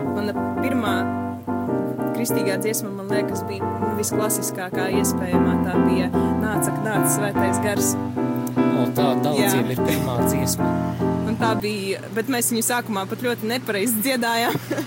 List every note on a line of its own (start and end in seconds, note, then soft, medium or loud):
0.04 0.26 G2 medium
0.04 0.26 B3 medium
0.04 0.27 D4 medium
0.04 0.27 F4 medium
0.34 0.49 G2 medium
0.34 0.50 B3 medium
0.34 0.50 D4 medium
0.34 0.50 F4 medium
0.55 0.77 G2 medium
0.55 0.77 B3 medium
0.55 0.78 D4 medium
0.55 0.78 F4 medium
0.86 1.29 G2 medium
0.86 1.29 B3 medium
0.86 1.29 D4 medium
0.86 1.30 F4 medium
1.47 1.61 G2 medium
1.47 1.62 B3 medium
1.47 1.62 D4 medium
1.47 1.62 F4 medium
1.67 1.89 C3 medium
1.67 1.89 A#3 medium
1.67 1.89 D4 medium
1.67 1.89 D#4 medium
1.67 1.90 G4 medium
1.98 2.19 C3 medium
1.98 2.20 A#3 medium
1.98 2.20 D4 medium
1.98 2.20 D#4 medium
1.98 2.20 G4 medium
2.28 2.85 C3 medium
2.28 2.86 A#3 medium
2.28 2.86 D4 medium
2.28 2.86 D#4 medium
2.28 2.86 A#4 medium
3.09 3.24 C3 medium
3.09 3.24 A#3 medium
3.09 3.24 D4 medium
3.09 3.25 D#4 medium
3.09 3.25 G4 medium
3.30 3.51 G2 medium
3.30 3.52 A#3 medium
3.30 3.52 F4 medium
3.30 3.52 A4 medium
3.60 3.74 G2 medium
3.60 3.75 A#3 medium
3.60 3.75 F4 medium
3.60 3.75 A4 medium
3.80 4.02 G2 medium
3.80 4.02 A#3 medium
3.80 4.02 F4 medium
3.80 4.03 A4 medium
4.11 4.54 C3 medium
4.11 4.54 A#3 medium
4.11 4.54 D#4 medium
4.11 4.54 E4 medium
4.11 4.54 G#4 medium
4.72 4.86 C3 medium
4.72 4.87 A#3 medium
4.72 4.87 D#4 medium
4.72 4.87 E4 medium
4.72 4.87 G#4 medium
4.92 5.21 F2 medium
4.92 5.21 A3 medium
4.92 5.21 B3 medium
4.92 5.21 C4 medium
4.92 5.21 E4 medium
4.92 5.22 G4 medium
5.32 5.61 F2 medium
5.32 5.61 A3 medium
5.32 5.61 B3 medium
5.32 5.62 C4 medium
5.32 5.62 E4 medium
5.32 5.62 G4 loud
5.73 6.02 F2 medium
5.73 6.02 A3 medium
5.73 6.02 B3 medium
5.73 6.02 C4 medium
5.73 6.02 E4 medium
5.73 6.03 G4 loud
6.13 6.42 F2 medium
6.13 6.42 A3 medium
6.13 6.42 B3 medium
6.13 6.42 C4 medium
6.13 6.43 E4 medium
6.13 6.43 G4 medium
6.53 6.82 D3 medium
6.53 6.83 C4 medium
6.53 6.83 E4 medium
6.53 6.83 F4 medium
6.94 7.23 D3 medium
6.94 7.23 C4 medium
6.94 7.24 E4 medium
6.94 7.24 F4 loud
7.35 7.64 G2 loud
7.35 7.64 B3 medium
7.35 7.64 D4 medium
7.35 7.64 F4 loud
7.75 8.04 G2 medium
7.75 8.04 B3 medium
7.75 8.05 D4 medium
7.75 8.05 G4 medium
8.16 8.45 C3 medium
8.16 8.45 B3 medium
8.16 8.45 D4 medium
8.16 8.46 E4 medium
8.56 8.85 C3 medium
8.56 8.85 B3 medium
8.56 8.85 D4 medium
8.56 8.86 E4 loud
8.96 9.25 C3 medium
8.96 9.26 B3 medium
8.96 9.26 D4 medium
8.96 9.26 F#4 loud
9.36 9.66 C3 medium
9.36 9.66 B3 medium
9.36 9.66 D4 medium
9.36 9.67 E4 medium
9.77 10.06 F2 medium
9.77 10.06 A3 medium
9.77 10.07 D#4 medium
9.77 10.07 G4 medium
10.18 10.47 F2 medium
10.18 10.47 A3 medium
10.18 10.47 D#4 medium
10.18 10.48 G4 loud
10.58 10.87 F2 medium
10.58 10.87 A3 medium
10.58 10.88 D#4 medium
10.58 10.88 F4 medium
10.99 11.28 F2 medium
10.99 11.28 A3 medium
10.99 11.28 D#4 medium
10.99 11.29 G4 medium
11.40 11.60 A#2 medium
11.40 11.60 A3 medium
11.40 11.60 C4 medium
11.40 11.60 D4 medium
11.40 11.60 F4 medium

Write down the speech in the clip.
Mana pirmā kristīgā dziesma, man liekas, bija nu, visklasiskākā iespējamā. Tā bija Nāca, nāca svētais gars. O, tā daudziem Jā. ir pirmā dziesma. Bija, bet mēs viņu sākumā pat ļoti nepareizi dziedājām.